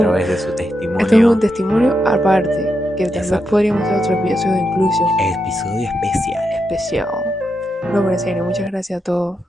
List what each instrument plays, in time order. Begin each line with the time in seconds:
Already playing: harp D2 A3 E4 F#4 C5, flute D5
0.18 flute C5
0.70 flute B4
1.24 flute A4
1.69 harp D2 A3 E4
1.76 harp F#4 C5, flute D5
3.70 harp A1 A3 E4
3.76 harp A4 C5, flute F#5
4.31 flute G5
4.80 flute A5
5.31 flute F#5
5.83 flute G5
6.34 flute E5
6.88 flute D5
7.40 flute C5
7.82 harp A#1 G#3 C4
7.88 harp F4 C5
7.94 flute D5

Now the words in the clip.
través de su testimonio. Esto es un testimonio aparte, que tal vez Exacto. podríamos hacer otro episodio incluso Episodio especial. especial. No, pero en serio, muchas gracias a todos.